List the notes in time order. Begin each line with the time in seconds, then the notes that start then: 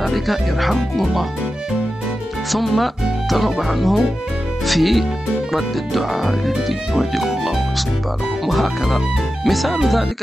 Already playing: E1
0.05 E3 G3 C4 E4 B4
0.24 D5
0.37 C2 E3 G3 C4 E4 B4 E5
0.57 C5
0.71 E3 G3 C4 E4 G4 B4
0.90 C4 E4 B4
1.03 D2 D3 A3 C4 F#4 A4
1.24 A4
1.36 D3 A3 C4 F#4 A4 B4
1.55 D5
1.68 A1 D3 A3 C4 F#4 A4 C5
1.88 A4
2.01 D3 A3 C4 F#4 A4 B4
2.19 C4 F#4 A4 A#4
2.33 D2 D3 A3 C4 F#4 A4
2.66 D3 A3 C4 F#4 A4
2.97 A1 D3 A3 C4 F#4 A4 F#5
3.16 G5
3.30 D3 A3 C4 F#4 A4 F#5
3.41 E5
3.50 C4 F#4 A4 D5
3.62 A1 E3 G3 C#4 E4 A4 C#5
3.80 E4
3.96 E3 G3 C#4 E4 G4 A4
4.13 B4
4.27 E1 E3 G3 C#4 E4 A4 C#5
4.46 B4
4.60 E3 G3 C#4 E4 A4
4.79 C#4 E4 G#4 A4
4.92 D2 D3 A3 C4 F#4 A4
5.11 A4
5.26 D3 A3 C4 F#4 A4 C5
5.44 A#4
5.57 A1 D3 A3 C4 F#4 A4 B4
5.77 D4
5.90 D3 A3 C4 F#4 A4
6.09 C4 F#4 A4
6.22 G1 G3 B3 E4 G4 B4
6.42 C5
6.55 G3 B3 E4 G4 D5
6.74 D#5
6.87 D2 G3 B3 E4 G4 E5
7.07 G5
7.20 G3 B3 E4 G4 F#5
7.39 B3 E4 G4 A5
7.52 C2 C3 G3 B3 E4 G4 G5
7.85 G1 C3 G3 B3 E4 G4
8.18 A1 C3 G3 B3 E4 G4 B5
8.37 D5, muted upright bass stroke
8.51 B1 C3 G3 B3 E4 G4 G5
8.70 B3 E4 G4 B5
8.82 C2 C3 E3 G3 C4 E4 A4 C6
9.02 B5
9.14 D2 C3 E3 G3 C4 E4 A4 A5
9.34 G5
9.48 E2 C3 E3 G3 C4 E4 A4 A5
9.67 B5
9.80 C2 C3 E3 G3 C4 E4 A4 G5
10.00 G3 C4 E4 A4 F5